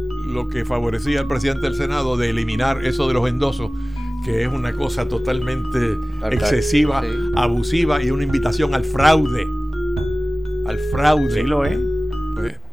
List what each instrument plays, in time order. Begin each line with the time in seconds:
Already playing: analog synth bass G#1
0.10 vibraphone D#4
0.34 vibraphone D#4
0.83 vibraphone D#4
1.06 analog synth bass G#1, vibraphone C#4
1.55 vibraphone F4
2.27 vibraphone D#4
2.52 vibraphone C#4
2.76 vibraphone F4
3.24 vibraphone D#4
3.48 vibraphone C#4
3.73 analog synth bass G#1
3.96 vibraphone B3
4.45 vibraphone D#4
4.69 vibraphone F4
4.93 vibraphone F#4
5.17 vibraphone F#4
5.42 vibraphone D#4
5.65 vibraphone D#4
6.13 vibraphone D#4
6.36 analog synth bass G#1, vibraphone G#4, frame drum
6.85 vibraphone D#4, frame drum
7.09 vibraphone F4
7.33 frame drum
7.57 vibraphone F#4
7.81 vibraphone F#4
8.29 vibraphone F4, frame drum
8.54 vibraphone F#4
9.00 vibraphone F#4, frame drum
9.25 vibraphone D#4
9.49 frame drum
9.73 vibraphone F4
9.97 vibraphone F#4, frame drum
10.45 vibraphone F#4
10.70 vibraphone G#4
10.93 frame drum
11.17 vibraphone G#4
11.40 vibraphone D#4
11.65 analog synth bass G#1, vibraphone F#4, frame drum
12.12 vibraphone D#4, frame drum
12.36 vibraphone F4